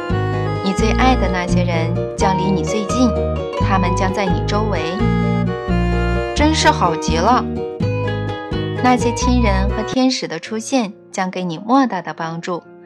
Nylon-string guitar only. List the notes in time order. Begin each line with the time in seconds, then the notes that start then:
Already playing: D#4 G#4 B4
0.09 D#3
0.32 D#4 G#4 B4
0.55 D#4 G#4 B4
0.78 A#3
1.01 F4 A#4 D5
1.25 F4 A#4 D5
1.48 F3
1.72 F4 A#4 D5
1.95 F4 A#4 D5
2.20 D#3
2.44 D#4 F#4 A#4
2.67 D#4 F#4 A#4
2.91 A#3
3.16 D#4 F#4 A#4
3.38 D#4 F#4 A#4
3.62 G#3
3.85 F#4 G#4 B4
4.08 F#4 G#4 B4
4.31 D#3
4.53 F#4 G#4 B4
4.75 F#4 G#4 B4
4.99 A#3
5.22 G#4 A#4 D5
5.46 G#4 A#4 D5
5.68 F3
5.92 G#4 A#4 D5
6.14 G#4 A#4 D5
6.38 D#3
6.60 D#4 F#4 A#4
6.84 D#4 F#4 A#4
7.08 A#3
7.32 D#4 F#4 A#4
7.55 D#4 F#4 A#4
7.80 G#3
8.03 D#4 G#4 B4
8.27 D#4 G#4 B4
8.51 D#3
8.75 D#4 G#4 B4
8.99 D#4 G#4 B4
9.21 B3
9.46 A4 B4 D#5
9.69 A4 B4 D#5